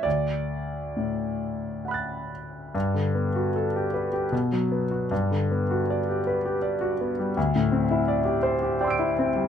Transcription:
0, 0, Header, 1, 2, 480
1, 0, Start_track
1, 0, Key_signature, 1, "major"
1, 0, Tempo, 896861
1, 27, Time_signature, 3, 2, 24, 8
1, 1466, Tempo, 809717
1, 1946, Tempo, 777202
1, 3386, Tempo, 729927
1, 5753, End_track
2, 0, Start_track
2, 0, Title_t, "Grand piano"
2, 0, Program_c, 0, 0
2, 0, Control_c, 0, 64, 127
2, 16, Note_on_c, 0, 74, 58
2, 27, Note_on_c, 0, 38, 44
2, 38, Control_c, 0, 64, 0
2, 133, Control_c, 0, 64, 127
2, 518, Note_on_c, 0, 45, 33
2, 989, Note_on_c, 0, 78, 26
2, 1008, Note_on_c, 0, 83, 26
2, 1023, Note_on_c, 0, 90, 25
2, 1039, Note_on_c, 0, 93, 27
2, 1226, Note_off_c, 0, 74, 0
2, 1446, Note_off_c, 0, 38, 0
2, 1448, Note_off_c, 0, 78, 0
2, 1457, Note_off_c, 0, 83, 0
2, 1465, Note_off_c, 0, 90, 0
2, 1470, Note_on_c, 0, 43, 54
2, 1472, Note_off_c, 0, 45, 0
2, 1473, Note_off_c, 0, 93, 0
2, 1480, Control_c, 0, 64, 0
2, 1587, Note_on_c, 0, 50, 38
2, 1588, Control_c, 0, 64, 127
2, 1709, Note_on_c, 0, 59, 37
2, 1781, Note_off_c, 0, 50, 0
2, 1831, Note_on_c, 0, 66, 44
2, 1900, Note_off_c, 0, 59, 0
2, 1952, Note_on_c, 0, 69, 46
2, 2020, Note_off_c, 0, 66, 0
2, 2078, Note_on_c, 0, 67, 43
2, 2142, Note_off_c, 0, 69, 0
2, 2186, Note_on_c, 0, 71, 47
2, 2262, Note_off_c, 0, 67, 0
2, 2305, Note_on_c, 0, 67, 43
2, 2375, Note_off_c, 0, 71, 0
2, 2398, Note_off_c, 0, 43, 0
2, 2422, Note_off_c, 0, 67, 0
2, 2424, Note_on_c, 0, 47, 49
2, 2431, Control_c, 0, 64, 0
2, 2531, Control_c, 0, 64, 127
2, 2549, Note_on_c, 0, 54, 41
2, 2668, Note_on_c, 0, 59, 40
2, 2739, Note_off_c, 0, 54, 0
2, 2788, Note_on_c, 0, 66, 44
2, 2862, Note_off_c, 0, 59, 0
2, 2895, Note_off_c, 0, 47, 0
2, 2910, Note_off_c, 0, 66, 0
2, 2911, Note_on_c, 0, 43, 54
2, 2919, Control_c, 0, 64, 0
2, 3033, Control_c, 0, 64, 127
2, 3034, Note_on_c, 0, 50, 37
2, 3159, Note_on_c, 0, 59, 42
2, 3226, Note_off_c, 0, 50, 0
2, 3278, Note_on_c, 0, 66, 47
2, 3345, Note_off_c, 0, 59, 0
2, 3401, Note_on_c, 0, 74, 48
2, 3465, Note_off_c, 0, 66, 0
2, 3524, Note_on_c, 0, 67, 44
2, 3590, Note_off_c, 0, 74, 0
2, 3642, Note_on_c, 0, 71, 45
2, 3711, Note_off_c, 0, 67, 0
2, 3764, Note_on_c, 0, 67, 44
2, 3832, Note_off_c, 0, 71, 0
2, 3873, Note_on_c, 0, 74, 45
2, 3954, Note_off_c, 0, 67, 0
2, 3997, Note_on_c, 0, 66, 47
2, 4071, Note_off_c, 0, 74, 0
2, 4127, Note_on_c, 0, 59, 42
2, 4194, Note_off_c, 0, 66, 0
2, 4249, Note_on_c, 0, 55, 43
2, 4318, Note_off_c, 0, 59, 0
2, 4337, Note_off_c, 0, 43, 0
2, 4365, Note_off_c, 0, 55, 0
2, 4365, Note_on_c, 0, 38, 60
2, 4373, Control_c, 0, 64, 0
2, 4465, Control_c, 0, 64, 127
2, 4487, Note_on_c, 0, 45, 44
2, 4596, Note_on_c, 0, 60, 45
2, 4671, Note_off_c, 0, 45, 0
2, 4720, Note_on_c, 0, 64, 51
2, 4784, Note_off_c, 0, 60, 0
2, 4833, Note_on_c, 0, 74, 52
2, 4906, Note_off_c, 0, 64, 0
2, 4946, Note_on_c, 0, 67, 50
2, 5023, Note_off_c, 0, 74, 0
2, 5062, Note_on_c, 0, 72, 52
2, 5140, Note_off_c, 0, 67, 0
2, 5189, Note_on_c, 0, 67, 51
2, 5260, Note_off_c, 0, 72, 0
2, 5311, Note_on_c, 0, 79, 39
2, 5313, Note_on_c, 0, 74, 48
2, 5334, Note_on_c, 0, 84, 39
2, 5354, Note_on_c, 0, 88, 36
2, 5375, Note_on_c, 0, 98, 37
2, 5385, Note_off_c, 0, 67, 0
2, 5433, Note_on_c, 0, 64, 51
2, 5506, Note_off_c, 0, 74, 0
2, 5560, Note_on_c, 0, 60, 48
2, 5624, Note_off_c, 0, 64, 0
2, 5675, Note_on_c, 0, 55, 43
2, 5744, Note_off_c, 0, 60, 0
2, 5753, Note_off_c, 0, 38, 0
2, 5753, Note_off_c, 0, 55, 0
2, 5753, Note_off_c, 0, 79, 0
2, 5753, Note_off_c, 0, 84, 0
2, 5753, Note_off_c, 0, 88, 0
2, 5753, Note_off_c, 0, 98, 0
2, 5753, End_track
0, 0, End_of_file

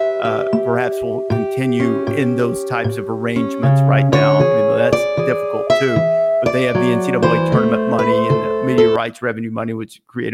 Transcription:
0, 0, Header, 1, 2, 480
1, 0, Start_track
1, 0, Tempo, 777202
1, 805, Time_signature, 4, 2, 24, 8
1, 5532, End_track
2, 0, Start_track
2, 0, Title_t, "Steel-string acoustic guitar"
2, 0, Program_c, 0, 25
2, 0, Note_on_c, 0, 57, 74
2, 0, Note_on_c, 0, 67, 50
2, 0, Note_on_c, 0, 71, 87
2, 0, Note_on_c, 0, 76, 83
2, 145, Note_off_c, 0, 67, 0
2, 152, Note_on_c, 0, 67, 43
2, 158, Note_off_c, 0, 71, 0
2, 292, Note_off_c, 0, 57, 0
2, 325, Note_on_c, 0, 57, 66
2, 770, Note_off_c, 0, 57, 0
2, 785, Note_off_c, 0, 67, 0
2, 803, Note_on_c, 0, 45, 78
2, 811, Note_on_c, 0, 67, 57
2, 1110, Note_on_c, 0, 61, 53
2, 1249, Note_off_c, 0, 45, 0
2, 1271, Note_off_c, 0, 67, 0
2, 1277, Note_on_c, 0, 45, 75
2, 1279, Note_on_c, 0, 67, 44
2, 1357, Note_off_c, 0, 76, 0
2, 1357, Note_on_c, 0, 74, 83
2, 1726, Note_off_c, 0, 45, 0
2, 1756, Note_on_c, 0, 45, 70
2, 2069, Note_off_c, 0, 61, 0
2, 2076, Note_on_c, 0, 61, 47
2, 2205, Note_off_c, 0, 45, 0
2, 2240, Note_off_c, 0, 74, 0
2, 2242, Note_on_c, 0, 49, 53
2, 2543, Note_off_c, 0, 49, 0
2, 2545, Note_on_c, 0, 50, 64
2, 2549, Note_on_c, 0, 73, 102
2, 2700, Note_off_c, 0, 67, 0
2, 2707, Note_off_c, 0, 61, 0
2, 2715, Note_on_c, 0, 52, 75
2, 2721, Note_on_c, 0, 68, 54
2, 2723, Note_off_c, 0, 50, 0
2, 3029, Note_off_c, 0, 73, 0
2, 3042, Note_on_c, 0, 74, 104
2, 3165, Note_off_c, 0, 52, 0
2, 3195, Note_on_c, 0, 52, 72
2, 3196, Note_off_c, 0, 68, 0
2, 3204, Note_on_c, 0, 68, 47
2, 3515, Note_off_c, 0, 74, 0
2, 3518, Note_on_c, 0, 76, 104
2, 3645, Note_off_c, 0, 52, 0
2, 3681, Note_on_c, 0, 52, 68
2, 3987, Note_off_c, 0, 76, 0
2, 3990, Note_on_c, 0, 74, 95
2, 4128, Note_off_c, 0, 52, 0
2, 4166, Note_on_c, 0, 54, 65
2, 4460, Note_off_c, 0, 68, 0
2, 4462, Note_on_c, 0, 72, 99
2, 4467, Note_off_c, 0, 54, 0
2, 4469, Note_on_c, 0, 52, 63
2, 4645, Note_off_c, 0, 52, 0
2, 4645, Note_on_c, 0, 50, 77
2, 4646, Note_off_c, 0, 74, 0
2, 4649, Note_on_c, 0, 57, 47
2, 4925, Note_off_c, 0, 72, 0
2, 4933, Note_on_c, 0, 71, 83
2, 5019, Note_off_c, 0, 71, 0
2, 5019, Note_on_c, 0, 72, 83
2, 5090, Note_off_c, 0, 50, 0
2, 5124, Note_on_c, 0, 50, 70
2, 5129, Note_on_c, 0, 69, 43
2, 5419, Note_off_c, 0, 69, 0
2, 5422, Note_on_c, 0, 69, 83
2, 5532, Note_off_c, 0, 50, 0
2, 5532, Note_off_c, 0, 57, 0
2, 5532, Note_off_c, 0, 69, 0
2, 5532, Note_off_c, 0, 72, 0
2, 5532, End_track
0, 0, End_of_file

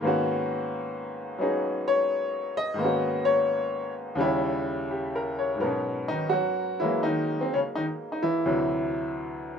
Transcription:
0, 0, Header, 1, 2, 480
1, 0, Start_track
1, 0, Key_signature, 5, "minor"
1, 0, Tempo, 692841
1, 14, Time_signature, 4, 2, 24, 8
1, 2414, Tempo, 712589
1, 5294, Tempo, 693642
1, 6556, End_track
2, 0, Start_track
2, 0, Title_t, "Upright piano"
2, 0, Program_c, 0, 0
2, 0, Note_on_c, 0, 44, 66
2, 0, Note_on_c, 0, 51, 56
2, 4, Note_on_c, 0, 58, 56
2, 19, Note_on_c, 0, 59, 58
2, 32, Note_on_c, 0, 61, 53
2, 49, Note_on_c, 0, 66, 69
2, 956, Note_off_c, 0, 59, 0
2, 960, Note_on_c, 0, 54, 50
2, 966, Note_on_c, 0, 59, 44
2, 967, Note_off_c, 0, 61, 0
2, 977, Note_on_c, 0, 63, 48
2, 978, Note_on_c, 0, 61, 44
2, 984, Note_on_c, 0, 68, 52
2, 1300, Note_on_c, 0, 73, 90
2, 1753, Note_off_c, 0, 73, 0
2, 1782, Note_on_c, 0, 75, 105
2, 1888, Note_off_c, 0, 44, 0
2, 1898, Note_on_c, 0, 44, 55
2, 1901, Note_off_c, 0, 51, 0
2, 1911, Note_on_c, 0, 51, 48
2, 1918, Note_off_c, 0, 58, 0
2, 1928, Note_off_c, 0, 54, 0
2, 1929, Note_on_c, 0, 58, 53
2, 1930, Note_off_c, 0, 59, 0
2, 1936, Note_off_c, 0, 61, 0
2, 1936, Note_off_c, 0, 63, 0
2, 1939, Note_off_c, 0, 68, 0
2, 1942, Note_on_c, 0, 59, 51
2, 1949, Note_off_c, 0, 66, 0
2, 1961, Note_on_c, 0, 61, 48
2, 1973, Note_on_c, 0, 66, 58
2, 2237, Note_off_c, 0, 75, 0
2, 2252, Note_on_c, 0, 73, 89
2, 2708, Note_off_c, 0, 73, 0
2, 2865, Note_on_c, 0, 39, 70
2, 2874, Note_off_c, 0, 44, 0
2, 2875, Note_on_c, 0, 49, 61
2, 2880, Note_off_c, 0, 51, 0
2, 2883, Note_on_c, 0, 55, 63
2, 2888, Note_off_c, 0, 58, 0
2, 2895, Note_off_c, 0, 59, 0
2, 2899, Note_on_c, 0, 64, 76
2, 2904, Note_off_c, 0, 61, 0
2, 2910, Note_off_c, 0, 66, 0
2, 3374, Note_on_c, 0, 67, 50
2, 3539, Note_on_c, 0, 70, 58
2, 3687, Note_off_c, 0, 67, 0
2, 3695, Note_on_c, 0, 73, 53
2, 3792, Note_off_c, 0, 70, 0
2, 3809, Note_on_c, 0, 44, 43
2, 3826, Note_on_c, 0, 54, 41
2, 3841, Note_on_c, 0, 59, 73
2, 3845, Note_on_c, 0, 70, 43
2, 3848, Note_off_c, 0, 39, 0
2, 3853, Note_off_c, 0, 49, 0
2, 3856, Note_off_c, 0, 59, 0
2, 3857, Note_off_c, 0, 55, 0
2, 3862, Note_on_c, 0, 47, 58
2, 3865, Note_off_c, 0, 64, 0
2, 3866, Note_on_c, 0, 59, 43
2, 3882, Note_on_c, 0, 61, 50
2, 3949, Note_off_c, 0, 73, 0
2, 4165, Note_on_c, 0, 63, 77
2, 4168, Note_off_c, 0, 47, 0
2, 4179, Note_on_c, 0, 51, 60
2, 4307, Note_on_c, 0, 66, 81
2, 4318, Note_off_c, 0, 54, 0
2, 4321, Note_off_c, 0, 51, 0
2, 4328, Note_on_c, 0, 54, 63
2, 4329, Note_off_c, 0, 63, 0
2, 4638, Note_off_c, 0, 54, 0
2, 4645, Note_on_c, 0, 64, 71
2, 4654, Note_on_c, 0, 54, 43
2, 4659, Note_on_c, 0, 52, 57
2, 4661, Note_off_c, 0, 66, 0
2, 4664, Note_on_c, 0, 56, 38
2, 4673, Note_on_c, 0, 58, 45
2, 4801, Note_off_c, 0, 52, 0
2, 4802, Note_on_c, 0, 63, 78
2, 4809, Note_off_c, 0, 64, 0
2, 4815, Note_on_c, 0, 51, 66
2, 5059, Note_on_c, 0, 60, 56
2, 5062, Note_off_c, 0, 51, 0
2, 5082, Note_off_c, 0, 63, 0
2, 5133, Note_off_c, 0, 61, 0
2, 5135, Note_off_c, 0, 60, 0
2, 5143, Note_on_c, 0, 61, 73
2, 5156, Note_on_c, 0, 49, 58
2, 5176, Note_off_c, 0, 61, 0
2, 5190, Note_off_c, 0, 49, 0
2, 5290, Note_on_c, 0, 63, 77
2, 5304, Note_on_c, 0, 51, 58
2, 5352, Note_off_c, 0, 63, 0
2, 5364, Note_off_c, 0, 51, 0
2, 5544, Note_on_c, 0, 63, 55
2, 5616, Note_on_c, 0, 64, 81
2, 5620, Note_off_c, 0, 63, 0
2, 5622, Note_on_c, 0, 52, 55
2, 5754, Note_off_c, 0, 44, 0
2, 5772, Note_off_c, 0, 52, 0
2, 5773, Note_off_c, 0, 70, 0
2, 5774, Note_off_c, 0, 54, 0
2, 5776, Note_on_c, 0, 38, 52
2, 5777, Note_on_c, 0, 48, 48
2, 5780, Note_off_c, 0, 56, 0
2, 5783, Note_off_c, 0, 59, 0
2, 5783, Note_on_c, 0, 52, 45
2, 5784, Note_off_c, 0, 58, 0
2, 5787, Note_on_c, 0, 54, 55
2, 6222, Note_off_c, 0, 64, 0
2, 6556, Note_off_c, 0, 38, 0
2, 6556, Note_off_c, 0, 48, 0
2, 6556, Note_off_c, 0, 52, 0
2, 6556, Note_off_c, 0, 54, 0
2, 6556, End_track
0, 0, End_of_file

